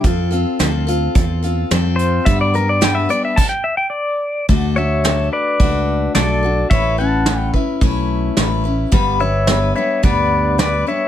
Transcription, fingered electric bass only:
X:1
M:4/4
L:1/8
Q:1/4=108
K:Gmix
V:1 name="Fingered electric bass" clef=bass
F,,2 D,,2 E,,2 F,,2 | G,,4 z4 | [K:D] D,,4 C,,2 B,,,2 | A,,,4 B,,,2 A,,,2 |
G,,,4 D,,4 |]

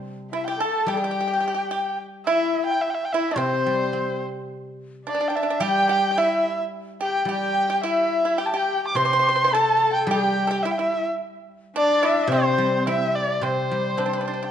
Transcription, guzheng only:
X:1
M:2/4
L:1/8
Q:1/4=108
K:none
V:1 name="Guzheng" clef=bass
[C,G,C]2 z G,- | G,4- | G, z3 | C, G, C2- |
C2 z2 | G,4- | G,2 G,2- | G,4 |
C,4 | G,4- | G,2 z2 | C, G, C2 |
C, G, C2 |]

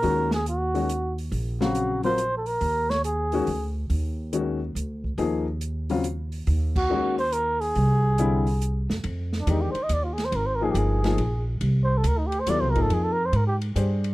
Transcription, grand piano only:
X:1
M:3/4
L:1/8
Q:"Swing" 1/4=140
K:Ebdor
V:1 name="Grand piano"
[E,A,DG] z2 [E,A,DG] z2 | z [D,G,Cf]2 [G,CFB] z2 | z3 [E,A,DG] z2 | z2 [E,A,DG] z3 |
[F,B,EA] z2 [D,G,CF] z2 | z2 [E,A,DG] z3 | z2 [=D,=G,C=E] z3 | [K:Fdor] z2 [E,A,DG] z3 |
z [F,B,EA]2 [F,B,EA] z2 | z4 [_G,=B,=E=A] [F,_B,_E_A]- | [F,B,EA] z3 [DGAc]2 |]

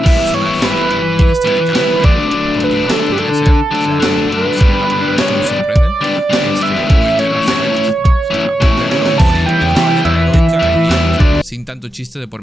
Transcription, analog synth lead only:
X:1
M:4/4
L:1/16
Q:1/4=105
K:Edor
V:1 name="Analog synth lead"
e2 c2 B2 B8 d2- | d2 B2 A3/2 G/2 A6 A2 B2- | B2 B2 c2 d8 e2- | e2 c6 c6 c2 |
a2 g2 g2 e2 e6 d2 |]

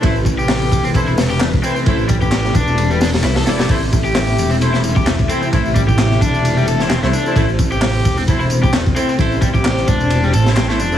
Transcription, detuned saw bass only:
X:1
M:4/4
L:1/16
Q:"Swing 16ths" 1/4=131
K:Am
V:1 name="Detuned saw bass" clef=bass
A,,,6 E,,,8 z2 | A,,,6 E,,,6 C,,2 E,,,2 | A,,,6 E,,,8 z2 | A,,,6 E,,,4 E,,,3 C,, z2 |
A,,,6 E,,,8 z2 | A,,,6 E,,,4 A,,,4 E,,,2 |]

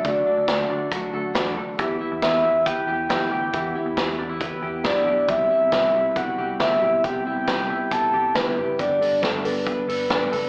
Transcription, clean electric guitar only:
X:1
M:4/4
L:1/16
Q:1/4=137
K:Em
V:1 name="Clean electric guitar"
[D,F,A,DA]2 D2 A,2 D2 F,2 A2 D2 A2 | E,2 E2 B,2 E2 B,2 G2 E2 G2 | E,2 E2 B,2 D E B,2 G2 D E G2 | C,2 E2 B,2 E2 G,2 G2 E2 G2 |
C,2 E2 B,2 E2 G,2 G2 E2 G2 | G,2 D2 B,2 D2 B,2 A2 D2 A2 |]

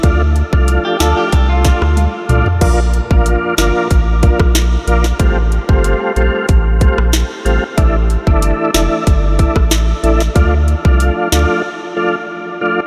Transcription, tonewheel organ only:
X:1
M:4/4
L:1/16
Q:1/4=93
K:Dm
V:1 name="Tonewheel organ"
[F,A,DF] z2 [F,A,DF]3 [F,A,DF]2 z2 [F,A,DF] z3 [F,A,DF] z | [F,B,DF] z2 [F,B,DF]3 [F,B,DF]2 z2 [F,B,DF] z3 [F,B,DF] z | [G,A,CF] z2 [G,A,CF]3 [G,A,CF]2 z2 [G,A,CF] z3 [G,A,CF] z | [E,A,DE] z2 [E,A,DE]3 [E,A,DE]2 z2 [E,A,DE] z3 [E,A,DE] z |
[F,A,DF] z2 [F,A,DF]3 [F,A,DF]2 z2 [F,A,DF] z3 [F,A,DF] z |]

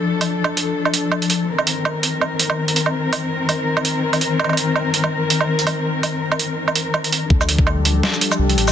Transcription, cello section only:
X:1
M:4/4
L:1/8
Q:"Swing 16ths" 1/4=165
K:Cdor
V:1 name="Cello section"
[F,DA]8 | [E,CB]8- | [E,CB]8- | [E,CB]8- |
[E,CB]8 | [F,DA]8 |]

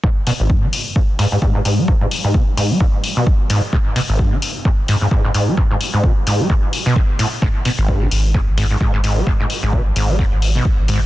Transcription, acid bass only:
X:1
M:4/4
L:1/16
Q:"Swing 16ths" 1/4=130
K:G#phr
V:1 name="Acid bass" clef=bass
G,, z B,, G,,, G,, D, z2 G,, z G,, G,, G,, G,, G,, G, | G,, G,, z G,, B,, z G,, G, G,, z2 B,, z2 G,, z | G,, z B,, G,,, G,, D, z2 G,, z G,, G,, G,, G,, G,, G, | G,, G,, z G,, B,, z G,, G, G,, z2 B,, A,, z A,, z |
G,, z B,, G,,, G,, D, z2 G,, z G,, G,, G,, G,, G,, G, | G,, G,, z G,, B,, z G,, G, G,, z2 B,, z2 G,, z |]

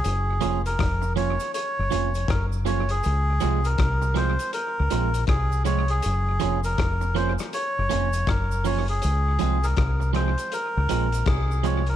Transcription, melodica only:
X:1
M:4/4
L:1/16
Q:"Swing 16ths" 1/4=80
K:Db
V:1 name="Melodica"
A3 B3 d2 d4 B2 d A- | A3 B3 c2 B4 A2 d A- | A3 B3 c2 d4 B2 d A- | A3 B3 c2 B4 A2 d B |]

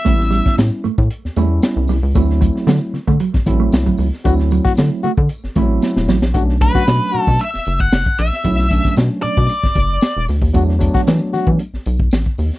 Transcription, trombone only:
X:1
M:4/4
L:1/16
Q:1/4=114
K:Bm
V:1 name="Trombone"
z16 | z16 | F z2 F z2 F z8 z | F z2 F z2 F2 z8 |
z16 | F z2 F z2 F2 z8 |]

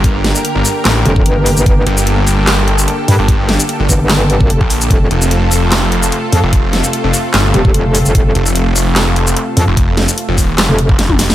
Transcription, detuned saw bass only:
X:1
M:4/4
L:1/16
Q:"Swing 16ths" 1/4=148
K:Fmix
V:1 name="Detuned saw bass" clef=bass
G,,,3 z2 G,,, z2 A,,,2 z6 | z2 G,,,4 G,,,6 z3 G,,,- | G,,,3 z2 G,,, z6 z B,,,3 | z2 F,,,4 F,,,6 z3 F,,,- |
F,,,3 z2 F,,, z2 G,,,2 z6 | z2 F,,,4 F,,,6 z3 F,,,- | F,,,3 z2 F,,, E,,,2 F,,, z2 F,,,4 E,,, |]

